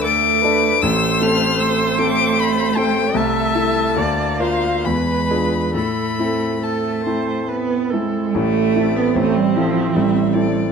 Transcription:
0.00 0.84 D2 loud
0.00 0.44 A3 medium
0.00 0.45 D4 medium
0.00 0.45 A4 medium
0.00 0.44 A4 medium
0.00 0.83 D6 loud
0.04 0.80 A3 medium
0.42 0.78 A3 medium
0.42 0.79 D4 medium
0.42 0.79 A4 medium
0.42 0.83 B4 medium
0.81 1.20 A1 medium
0.81 1.58 A3 medium
0.81 3.17 C5 loud
0.81 1.24 E6 loud
1.21 1.95 A3 medium
1.21 1.95 C4 medium
1.21 1.95 A4 medium
1.21 1.62 F6 loud
1.59 3.12 A3 medium
1.59 2.00 E6 loud
1.99 2.73 A3 medium
1.99 2.73 C4 medium
1.99 2.73 A4 medium
1.99 2.41 D6 loud
2.39 2.78 B5 loud
2.76 3.12 A3 medium
2.76 3.12 C4 medium
2.76 3.12 A4 medium
2.76 3.18 G5 loud
3.14 3.54 C2 medium
3.14 3.99 A3 medium
3.14 3.96 E5 loud
3.14 4.40 A5 loud
3.55 3.92 A3 medium
3.55 3.92 E4 medium
3.55 3.92 A4 medium
3.96 4.39 D2 medium
3.96 4.88 A#3 medium
3.96 4.42 D5 medium
4.40 4.81 D4 medium
4.40 4.82 F4 medium
4.40 4.82 A#4 medium
4.40 4.88 C5 medium
4.40 4.87 F5 loud
4.85 5.29 E2 medium
4.85 5.75 G#3 medium
4.85 5.73 B4 medium
4.85 5.74 B5 medium
5.30 5.70 D4 medium
5.30 5.71 F4 medium
5.30 5.71 G#4 medium
5.74 6.17 A2 medium
5.74 6.61 A3 medium
5.74 6.51 A4 medium
5.74 6.65 B5 loud
6.19 7.02 C4 medium
6.19 7.02 E4 soft
6.19 7.02 A4 medium
6.61 7.47 A3 medium
6.61 7.02 A4 medium
6.61 7.49 A5 medium
7.04 7.88 C4 medium
7.04 7.88 E4 medium
7.04 7.88 A4 medium
7.04 7.50 C5 medium
7.48 7.94 B3 medium
7.48 7.92 B4 medium
7.90 8.36 G#3 medium
7.90 8.30 C4 soft
7.90 8.30 E4 medium
7.90 8.33 A4 medium
7.90 8.30 A4 soft
8.34 8.74 A1 medium
8.34 8.74 A2 medium
8.34 8.98 A3 loud
8.34 9.18 D5 medium
8.76 9.12 C4 medium
8.76 9.12 E4 medium
8.76 9.12 A4 medium
8.96 9.18 B3 medium
9.15 9.54 A1 medium
9.15 9.54 A2 medium
9.15 9.38 A3 loud
9.15 10.68 C4 medium
9.15 9.94 C5 medium
9.37 9.57 G3 loud
9.56 9.96 F3 loud
9.56 9.91 C4 medium
9.56 9.91 E4 medium
9.56 9.91 A4 medium
9.94 10.33 A1 medium
9.94 10.33 A2 medium
9.94 10.72 G3 medium
9.94 10.35 E5 medium
10.34 10.68 C4 medium
10.34 10.69 E4 soft
10.34 10.69 A4 medium
10.34 10.72 D5 medium

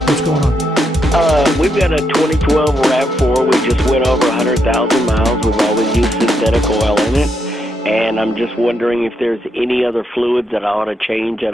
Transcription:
0.00 1.77 E3 medium
0.00 1.81 A3 medium
0.00 1.77 C4 medium
0.00 1.81 G4 medium
0.00 7.11 A4 medium
0.00 1.81 C5 medium
0.00 1.80 E5 medium
0.08 snare loud
0.08 closed hi-hat medium
0.17 snare medium
0.25 snare soft
0.25 closed hi-hat medium
0.25 open hi-hat medium
0.34 snare soft
0.43 kick loud
0.43 closed hi-hat medium
0.60 closed hi-hat medium
0.77 snare loud
0.77 closed hi-hat medium
0.86 snare soft
0.94 kick loud
0.94 closed hi-hat medium
1.03 kick loud
1.03 snare soft
1.11 snare loud
1.11 closed hi-hat medium
1.20 snare medium
1.20 closed hi-hat medium
1.23 snare medium
1.23 closed hi-hat medium
1.29 kick medium
1.29 snare loud
1.29 closed hi-hat medium
1.37 snare loud
1.37 closed hi-hat medium
1.46 snare loud
1.46 closed hi-hat medium
1.55 kick medium
1.55 snare medium
1.63 snare medium
1.63 snare soft
1.63 closed hi-hat medium
1.63 open hi-hat medium
1.72 snare medium
1.81 7.15 D3 medium
1.81 7.11 F#3 medium
1.81 7.11 D4 medium
1.81 kick loud
1.81 closed hi-hat medium
1.92 7.15 F#4 medium
1.98 closed hi-hat medium
2.15 snare loud
2.15 closed hi-hat medium
2.24 7.15 E5 medium
2.24 snare soft
2.32 kick loud
2.32 closed hi-hat medium
2.41 kick loud
2.49 snare soft
2.49 closed hi-hat medium
2.60 4.79 B4 medium
2.67 kick medium
2.67 closed hi-hat medium
2.75 snare soft
2.84 snare loud
2.84 closed hi-hat medium
2.92 snare medium
3.01 snare soft
3.01 closed hi-hat medium
3.01 open hi-hat medium
3.10 snare soft
3.19 kick loud
3.19 closed hi-hat medium
3.35 closed hi-hat medium
3.53 snare loud
3.53 closed hi-hat medium
3.62 snare soft
3.70 kick loud
3.70 closed hi-hat medium
3.79 kick loud
3.79 snare soft
3.88 closed hi-hat medium
3.88 closed hi-hat loud
4.05 kick medium
4.05 snare loud
4.05 closed hi-hat medium
4.14 snare soft
4.22 snare loud
4.22 closed hi-hat medium
4.39 snare soft
4.39 open hi-hat medium
4.47 snare soft
4.47 closed hi-hat medium
4.56 kick loud
4.56 closed hi-hat medium
4.69 7.15 A4 medium
4.74 closed hi-hat medium
4.90 snare loud
4.90 closed hi-hat medium
5.00 snare soft
5.08 kick loud
5.08 closed hi-hat loud
5.08 closed hi-hat medium
5.17 kick loud
5.25 snare soft
5.25 closed hi-hat medium
5.43 kick medium
5.43 closed hi-hat loud
5.43 closed hi-hat medium
5.51 snare soft
5.60 snare loud
5.60 closed hi-hat medium
5.69 snare medium
5.77 snare medium
5.77 closed hi-hat medium
5.77 open hi-hat medium
5.82 snare medium
5.82 closed hi-hat medium
5.86 snare medium
5.86 closed hi-hat medium
5.90 snare medium
5.90 closed hi-hat medium
5.94 kick loud
5.94 closed hi-hat medium
6.03 snare medium
6.12 closed hi-hat loud
6.12 closed hi-hat medium
6.20 snare medium
6.29 snare loud
6.29 closed hi-hat medium
6.38 snare soft
6.46 kick loud
6.46 closed hi-hat medium
6.46 closed hi-hat loud
6.55 kick loud
6.55 snare soft
6.62 snare loud
6.62 closed hi-hat medium
6.72 snare loud
6.72 closed hi-hat medium
6.80 kick medium
6.80 snare loud
6.80 closed hi-hat loud
6.80 closed hi-hat medium
6.98 snare loud
6.98 closed hi-hat medium
7.06 kick medium
7.06 snare soft
7.15 8.49 G4 medium
7.15 kick loud
7.15 crash medium
7.20 8.49 C5 medium
7.43 8.66 E5 medium

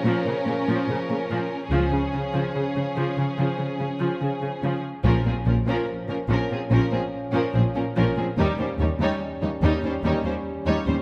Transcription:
0.00 1.53 F3 soft
0.00 1.53 C#4 medium
0.00 1.67 C#4 medium
0.00 1.68 A#4 soft
0.04 0.12 A#2 medium
0.04 0.25 F3 medium
0.25 0.33 A#2 soft
0.25 0.35 C#3 soft
0.46 0.54 A#2 soft
0.46 0.56 C#3 soft
0.67 0.75 A#2 soft
0.67 0.87 F3 soft
0.88 0.96 A#2 soft
0.88 0.97 C#3 soft
1.09 1.17 A#2 soft
1.09 1.18 C#3 soft
1.30 1.38 A#2 soft
1.30 1.50 F3 soft
1.70 1.91 C#2 soft
1.70 1.79 C#3 soft
1.70 4.68 F3 soft
1.70 1.91 F3 soft
1.70 4.68 C#4 soft
1.70 4.81 C#4 soft
1.70 4.80 G#4 soft
1.91 1.99 C#3 soft
1.91 2.02 C#3 soft
2.12 2.21 C#3 soft
2.34 2.42 C#3 soft
2.34 2.53 F3 soft
2.55 2.63 C#3 soft
2.76 2.84 C#3 soft
2.96 3.04 C#3 soft
2.96 3.16 F3 soft
3.17 3.25 C#3 soft
3.17 3.26 C#3 soft
3.38 3.46 C#3 soft
3.38 3.57 F3 soft
3.58 3.66 C#3 soft
3.78 3.86 C#3 soft
3.78 3.88 C#3 soft
4.00 4.08 C#3 soft
4.00 4.19 F3 soft
4.21 4.29 C#3 soft
4.21 4.30 C#3 soft
4.42 4.50 C#3 soft
4.42 4.51 C#3 soft
4.63 4.71 C#3 soft
4.63 4.82 F3 soft
5.04 5.13 A#1 soft
5.04 5.12 A#2 soft
5.04 6.25 A#2 soft
5.04 5.24 F3 soft
5.04 8.34 F3 soft
5.04 8.33 C#4 medium
5.04 5.24 C#4 medium
5.04 5.24 A#4 soft
5.04 taiko soft
5.26 5.34 A#2 soft
5.26 5.34 F3 soft
5.26 5.34 C4 soft
5.26 5.34 G#4 soft
5.46 5.54 A#1 soft
5.46 5.55 A#1 soft
5.46 5.54 A#2 soft
5.46 5.55 F3 soft
5.46 5.54 C#4 soft
5.46 5.56 A#4 soft
5.67 5.75 A#2 soft
5.67 5.87 F3 soft
5.67 5.87 C#4 soft
5.67 5.87 A#4 soft
6.08 6.16 A#2 soft
6.08 6.17 F3 soft
6.08 6.18 C#4 soft
6.08 6.18 A#4 soft
6.28 6.37 A#1 soft
6.28 6.38 A#1 soft
6.28 6.36 A#2 soft
6.28 6.49 F3 soft
6.28 6.49 C#4 soft
6.28 6.50 A#4 medium
6.50 6.58 A#2 soft
6.50 6.59 F3 soft
6.50 6.58 C4 soft
6.50 6.60 G#4 soft
6.70 6.79 A#1 soft
6.70 6.80 A#1 medium
6.70 6.78 A#2 soft
6.70 6.91 F3 soft
6.70 6.90 C#4 soft
6.70 6.91 A#4 medium
6.92 7.00 A#2 soft
6.92 7.00 F3 soft
6.92 7.00 C4 soft
6.92 7.01 G#4 soft
7.33 7.42 A#2 soft
7.33 7.52 F3 soft
7.33 7.53 C#4 soft
7.33 7.53 A#4 soft
7.54 7.62 A#1 soft
7.54 7.63 A#1 soft
7.54 7.62 A#2 soft
7.54 7.62 F3 soft
7.54 7.62 C4 soft
7.54 7.62 G#4 soft
7.74 7.84 A#2 soft
7.74 7.84 F3 soft
7.74 7.82 C#4 soft
7.74 7.85 A#4 soft
7.96 8.05 A#1 soft
7.96 8.04 A#2 soft
7.96 8.15 F3 soft
7.96 8.15 C#4 soft
7.96 8.15 A#4 soft
8.17 8.25 A#2 soft
8.17 8.25 F3 soft
8.17 8.25 C4 soft
8.17 8.25 G#4 soft
8.36 8.45 D#2 medium
8.36 8.46 D#2 soft
8.36 11.02 G3 soft
8.36 8.58 G3 medium
8.36 11.02 C#4 medium
8.36 8.57 D#4 soft
8.36 8.57 C#5 soft
8.58 8.66 D#2 soft
8.58 8.69 G3 soft
8.58 8.67 C#4 soft
8.58 8.67 C5 soft
8.79 8.87 D#2 soft
8.79 8.88 D#2 soft
8.79 8.89 G3 soft
8.79 8.88 D#4 soft
8.79 8.88 C#5 soft
9.00 9.08 D#2 medium
9.00 9.20 G3 soft
9.00 9.20 D#4 soft
9.00 9.20 C#5 medium
9.42 9.50 D#2 soft
9.42 9.52 G3 soft
9.42 9.50 D#4 soft
9.42 9.51 C#5 soft
9.62 9.70 D#2 medium
9.62 9.71 D#2 medium
9.62 9.82 G3 medium
9.62 9.82 D#4 medium
9.62 9.82 C#5 soft
9.83 9.91 D#2 soft
9.83 9.92 G3 soft
9.83 9.93 C#4 soft
9.83 9.93 C5 soft
10.04 10.12 D#2 medium
10.04 10.12 D#2 soft
10.04 10.12 D#2 medium
10.04 10.24 G3 soft
10.04 10.24 D#4 soft
10.04 10.24 C#5 soft
10.24 10.32 D#2 soft
10.24 10.34 G3 soft
10.24 10.33 C#4 soft
10.24 10.33 C5 soft
10.66 10.75 D#2 medium
10.66 10.86 G3 soft
10.66 10.86 D#4 soft
10.66 10.85 C#5 soft
10.86 10.95 D#2 soft
10.86 10.96 D#2 soft
10.86 10.95 D#2 soft
10.86 10.95 G3 soft
10.86 10.95 C#4 soft
10.86 10.94 C5 soft

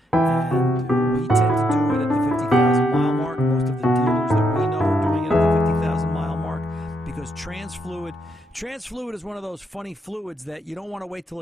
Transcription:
0.13 0.37 E3 medium
0.13 0.37 E4 medium
0.13 1.25 G5 medium
0.51 0.75 C3 medium
0.51 0.75 F#4 medium
0.89 1.14 B2 medium
0.89 1.14 G4 medium
1.30 2.47 A2 medium
1.30 1.49 F#4 medium
1.30 2.47 F#5 medium
1.50 1.69 E4 medium
1.69 1.89 D4 medium
1.90 2.09 C4 medium
2.10 2.30 D4 medium
2.31 2.51 E4 medium
2.51 2.77 B2 medium
2.51 3.78 G4 medium
2.51 5.26 F#5 medium
2.93 3.20 D3 medium
3.38 3.66 C3 medium
3.83 4.12 B2 medium
3.83 4.05 F#4 medium
4.07 4.29 E4 medium
4.30 4.60 A2 medium
4.30 4.53 D#4 medium
4.56 4.79 F#4 medium
4.80 5.11 G2 medium
4.80 5.04 E4 medium
5.06 5.30 D#4 medium
5.30 8.26 E2 medium
5.30 8.30 E3 medium
5.30 8.29 G#3 medium
5.30 8.26 G#4 medium
5.30 8.27 E5 medium

